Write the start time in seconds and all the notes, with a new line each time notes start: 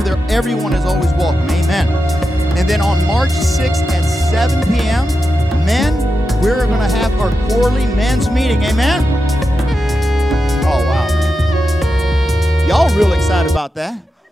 Already playing: C#2 C#3 B3 C#4 D#4 F#4 B4 F#5
0.12 kick
0.29 G#1, shaker
0.43 shaker
0.60 shaker
0.70 G#1 C#3 C#4 D#4 B4 F#5, high bongo
0.89 shaker
0.98 D#3 D#4 F#4, kick
1.02 D#2 F#3 C#5 F5, open hi-hat, shaker
1.20 shaker
1.32 mid tom
1.49 D#2, open hi-hat, high bongo, shaker
1.63 open hi-hat, shaker
1.79 D#2, mid tom, shaker
1.88 D#3 D#4 F#4
1.94 C#5 F5
2.09 open hi-hat, shaker
2.22 C#2, kick, cross-stick, mid tom, open hi-hat, shaker
2.40 shaker
2.51 kick, high bongo
2.69 D#2, mid tom, open hi-hat, shaker
2.82 open hi-hat, shaker
3.00 shaker
3.12 D#2, mid tom
3.29 open hi-hat, shaker
3.38 D#2 D#3 D#4 F#4, kick
3.42 C#5 F5, open hi-hat, shaker
3.59 mid tom, shaker
3.88 D#2, open hi-hat, high bongo, shaker
4.03 mid tom, open hi-hat, shaker
4.19 D#2, shaker
4.28 D#3 D#4 F#4
4.34 C#5 F5
4.49 mid tom, open hi-hat, shaker
4.62 C#2, kick, cross-stick, open hi-hat, shaker
4.79 high bongo, shaker
4.92 kick, mid tom
5.09 D#2, open hi-hat, shaker
5.22 open hi-hat, shaker
5.39 mid tom, shaker
5.51 D#2, high bongo
5.69 open hi-hat, shaker
5.78 G#1 G#3 B3 D#4 A#4, kick, mid tom, open hi-hat
5.83 B2 G#3 F#4 B4 F#5, shaker
6.00 shaker
6.29 G#1, mid tom, open hi-hat, high bongo, shaker
6.43 open hi-hat, shaker
6.59 G#1, shaker
6.69 G#3 D#4 A#4, mid tom
6.74 B4 F#5
6.89 open hi-hat, shaker
7.02 F#1, kick, cross-stick, open hi-hat, shaker
7.19 mid tom, shaker
7.32 kick, high bongo
7.49 G#1, open hi-hat, shaker
7.63 mid tom, open hi-hat, shaker
7.80 shaker
7.93 G#1
8.09 mid tom, open hi-hat, shaker
8.18 C#2 C#3 C#4 D#4, kick
8.22 C#3 F#3 D#4 B4 F#5, open hi-hat, shaker
8.40 shaker
8.52 mid tom
8.68 C#2, open hi-hat, high bongo, shaker
8.82 open hi-hat, shaker
8.98 C#2, mid tom, high bongo, shaker
9.08 C#3 C#4 D#4
9.13 B4 F#5
9.29 open hi-hat, shaker
9.42 B1, kick, cross-stick, mid tom, open hi-hat, shaker
9.59 high bongo, shaker
9.67 A#4
9.72 G#4, kick
9.89 C#2, mid tom, open hi-hat, shaker
10.02 open hi-hat, shaker
10.20 shaker
10.30 B1 C#3 C#4 D#4 B4 F#5, mid tom, high bongo
10.49 open hi-hat, shaker
10.58 D#2 D#3 D#4 F4, kick
10.62 F#4 C#5, open hi-hat, shaker
10.79 shaker
10.92 D#5, mid tom
11.09 D#2, open hi-hat, shaker
11.22 open hi-hat, shaker
11.39 D#2, mid tom, shaker
11.48 D#3 D#4 F4
11.53 F#4 C#5
11.68 open hi-hat, shaker
11.82 C#2 A#4, kick, cross-stick, mid tom, open hi-hat, shaker
11.99 shaker
12.12 kick
12.29 D#2, mid tom, open hi-hat, shaker
12.42 open hi-hat, shaker
12.59 shaker
12.72 D#2 A#4, mid tom
12.89 open hi-hat, shaker
12.98 D#3 D#4 F4, open hi-hat
13.02 D#2 F#4 C#5, kick, shaker
13.19 mid tom, shaker
13.48 D#2, open hi-hat, shaker